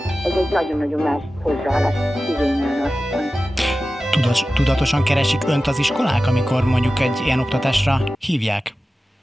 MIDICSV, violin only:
0, 0, Header, 1, 2, 480
1, 0, Start_track
1, 0, Key_signature, 1, "major"
1, 0, Tempo, 466563
1, 53, Time_signature, 7, 3, 24, 8
1, 8385, End_track
2, 0, Start_track
2, 0, Title_t, "Violin"
2, 0, Program_c, 0, 40
2, 0, Note_on_c, 0, 81, 98
2, 94, Note_on_c, 0, 79, 95
2, 110, Note_off_c, 0, 81, 0
2, 543, Note_off_c, 0, 79, 0
2, 1753, Note_on_c, 0, 78, 108
2, 1983, Note_off_c, 0, 78, 0
2, 2006, Note_on_c, 0, 78, 85
2, 2226, Note_on_c, 0, 79, 96
2, 2241, Note_off_c, 0, 78, 0
2, 2423, Note_off_c, 0, 79, 0
2, 2430, Note_on_c, 0, 79, 102
2, 2620, Note_off_c, 0, 79, 0
2, 2620, Note_on_c, 0, 79, 55
2, 2701, Note_on_c, 0, 78, 83
2, 2717, Note_off_c, 0, 79, 0
2, 2932, Note_on_c, 0, 76, 93
2, 2948, Note_off_c, 0, 78, 0
2, 3215, Note_on_c, 0, 78, 93
2, 3230, Note_off_c, 0, 76, 0
2, 3432, Note_off_c, 0, 78, 0
2, 3441, Note_on_c, 0, 79, 106
2, 3551, Note_off_c, 0, 79, 0
2, 3697, Note_on_c, 0, 78, 90
2, 4120, Note_on_c, 0, 76, 104
2, 4135, Note_off_c, 0, 78, 0
2, 4385, Note_on_c, 0, 74, 85
2, 4401, Note_off_c, 0, 76, 0
2, 4608, Note_off_c, 0, 74, 0
2, 4615, Note_on_c, 0, 76, 108
2, 4885, Note_on_c, 0, 79, 92
2, 4900, Note_off_c, 0, 76, 0
2, 5104, Note_on_c, 0, 71, 86
2, 5119, Note_off_c, 0, 79, 0
2, 5573, Note_on_c, 0, 72, 78
2, 5589, Note_off_c, 0, 71, 0
2, 5794, Note_on_c, 0, 71, 87
2, 5809, Note_off_c, 0, 72, 0
2, 6081, Note_on_c, 0, 72, 83
2, 6097, Note_off_c, 0, 71, 0
2, 6296, Note_on_c, 0, 74, 93
2, 6311, Note_off_c, 0, 72, 0
2, 6659, Note_on_c, 0, 72, 79
2, 6674, Note_off_c, 0, 74, 0
2, 6789, Note_on_c, 0, 71, 82
2, 6804, Note_off_c, 0, 72, 0
2, 7959, Note_off_c, 0, 71, 0
2, 8385, End_track
0, 0, End_of_file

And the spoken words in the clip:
Ez egy nagyon-nagyon más hozzáállás igényelne, azt hiszem. Tudatosan keresik önt az iskolák, amikor mondjuk egy ilyen oktatásra hívják?